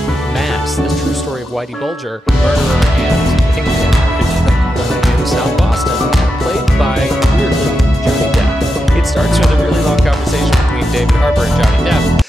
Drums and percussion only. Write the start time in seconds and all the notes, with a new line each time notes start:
0.35 open hi-hat, low conga
0.49 high bongo
0.77 high bongo, high conga
0.90 open hi-hat, high conga
2.29 kick, closed hi-hat, crash
2.55 open hi-hat, low conga
2.71 closed hi-hat
2.83 kick, clap, closed hi-hat
2.98 closed hi-hat, high bongo, high conga
3.10 open hi-hat, high conga
3.26 closed hi-hat
3.39 kick, closed hi-hat
3.53 closed hi-hat
3.66 open hi-hat, low conga
3.80 closed hi-hat, high bongo
3.93 kick, clap, closed hi-hat
4.21 open hi-hat, high bongo, low conga
4.36 closed hi-hat
4.48 kick, closed hi-hat
4.76 open hi-hat, low conga
4.91 closed hi-hat, high bongo
5.04 kick, clap, closed hi-hat
5.17 closed hi-hat, high bongo, high conga
5.31 open hi-hat, high conga
5.46 closed hi-hat
5.58 kick, closed hi-hat, low conga
5.73 clap, closed hi-hat
5.86 open hi-hat
6.01 closed hi-hat
6.14 kick, clap, closed hi-hat
6.40 open hi-hat
6.55 closed hi-hat
6.68 kick, closed hi-hat
6.96 open hi-hat, low conga
7.11 closed hi-hat
7.23 kick, clap, closed hi-hat
7.38 closed hi-hat, high bongo, high conga
7.51 open hi-hat, high conga
7.65 closed hi-hat
7.79 kick, closed hi-hat
7.94 closed hi-hat
8.06 open hi-hat, low conga
8.21 closed hi-hat, high bongo
8.34 kick, clap, closed hi-hat
8.61 open hi-hat, high bongo, low conga
8.75 closed hi-hat
8.88 kick, closed hi-hat
9.04 closed hi-hat
9.16 open hi-hat, low conga
9.31 closed hi-hat, high bongo
9.44 kick, clap, closed hi-hat
9.58 closed hi-hat, high bongo, high conga
9.71 open hi-hat, high conga
9.87 closed hi-hat
9.98 kick, closed hi-hat, low conga
10.13 clap, open hi-hat
10.26 open hi-hat
10.41 closed hi-hat
10.53 kick, clap, closed hi-hat
10.81 open hi-hat
10.96 closed hi-hat
11.09 kick, closed hi-hat
11.36 open hi-hat, low conga
11.51 closed hi-hat
11.64 kick, clap, closed hi-hat
11.78 closed hi-hat, high bongo, high conga
11.91 open hi-hat, high conga
12.06 closed hi-hat